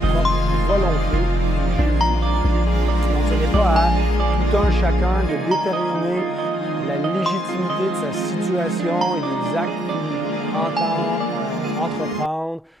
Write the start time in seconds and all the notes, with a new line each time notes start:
Already playing: D#3 F3 G#3 C4 D#4 F4 G#5
0.03 F1 D5 D#5
0.25 C6
0.48 F4
0.69 D#5
1.13 F1 F4
1.79 A#1 D3 F3 G#3 A#3 D4 F4 G#4 A#5
2.01 A#5
2.22 D5
2.45 A#1 D4
2.67 G#4
2.88 D5
3.10 D4
3.32 G#4
3.54 A#1 D5 G#5
3.76 G#5
3.98 G#4
4.20 D5
4.63 A#1 G#4
5.29 D#3 F3 G#3 C4 D#4 F4 D#5 G#5
5.51 A#5
5.73 D#5
5.95 D#4
6.17 F4
6.39 D#5
6.61 D#4
6.83 F4
7.04 D#4 D#5
7.26 C6
7.49 F4
7.70 D#5
8.14 F4
8.79 D3 A#3 D4 F4 G#4 D5 A#5
9.01 A#5
9.23 D5
9.46 D4
9.67 G#4
9.89 D5
10.11 D4
10.32 G#4
10.55 D5 C6
10.77 G#5
10.98 G#4
11.20 D5
11.64 G#4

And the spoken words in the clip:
propre volonté et jugement. Donc ce n'est pas à tout un chacun de déterminer la légitimité de sa situation et des actes qu'il entend euh, entreprendre.